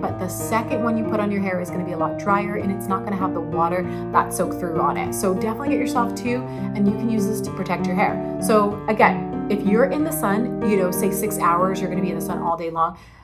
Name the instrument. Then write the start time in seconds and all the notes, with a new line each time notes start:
nylon-string guitar
0.08 A2
0.40 D#3
0.70 D#4
1.04 F3
1.37 A2
1.68 D#3
1.99 D#4
2.28 F3
2.60 A#2
2.90 A#3
3.21 D4
3.52 F3
3.83 A#2
4.13 A#3
4.44 D4
4.75 F3
5.04 A#2
5.36 A#3
5.67 D4
5.95 G3
6.26 C3
6.58 G3
6.87 A3
7.17 G3
7.46 D3
7.79 F#3
8.09 A3
8.39 F#3
8.71 D3
9.02 F#3
9.33 C4
9.66 F#3
9.99 D#3
10.30 G3
10.61 A#3
10.95 G3
11.26 D#3
11.59 A#3
11.94 G3
12.29 A#3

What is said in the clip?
But the second one you put on your hair is gonna be a lot drier and it's not gonna have the water that soak through on it. So definitely get yourself two and you can use this to protect your hair. So again, if you're in the sun, you know, say six hours, you're gonna be in the sun all day long